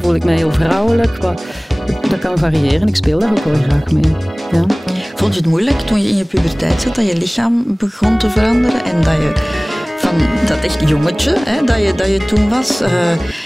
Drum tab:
CC |----------------|----------------|--x-----x-------|----------------|
HH |xxxx-xxxxxxx-xxx|xxxx-xxxxxxx-xxx|----------------|xxxx-xxxxxxx-xox|
SD |----o-----o-o--o|----o-----o-o--o|--o---o-o-------|----o-----o-o--o|
BD |---o--o---o-----|o-o---o-o-------|--o---o-o-------|o-o---o-o----o--|

CC |----------------|
HH |xxxx-xxxxxxx-xox|
SD |----o-----o-o---|
BD |------o---o-----|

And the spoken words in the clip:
Voel ik mij heel vrouwelijk? Wat, dat kan variëren. Ik speel daar ook wel graag mee. Ja. Vond je het moeilijk toen je in je puberteit zat, dat je lichaam begon te veranderen en dat je van dat echt jongetje hè, dat, je, dat je toen was, uh,